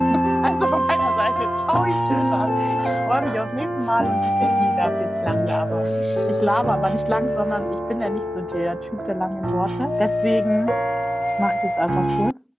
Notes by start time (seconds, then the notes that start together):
Already playing: F2 C4 A5
0.24 G4
0.61 C5 C6
0.99 E5
1.36 F4
1.72 A#2 A#5
2.10 C4
2.47 A4 A5
2.86 C5 F5
3.22 D5
3.60 F4
4.00 G2 G5
4.42 A#3
4.84 G4 D5 E5
5.27 A2 D#5
5.70 A3 C#5
6.16 G4 A4
6.62 D2 D5
7.11 A3
7.60 F4
8.05 A4
8.52 C5
8.98 E4
9.43 A#1
9.85 D#5
10.67 A#4 C#5 F5
11.86 C#2 G#5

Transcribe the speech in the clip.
Also von meiner Seite, ciao, ich schön war's. Ich freue mich aufs nächste Mal und die Steffi darf jetzt lang labern. Ich laber aber nicht lang, sondern ich bin ja nicht so der Typ der langen Worte. Deswegen mache ich es jetzt einfach kurz.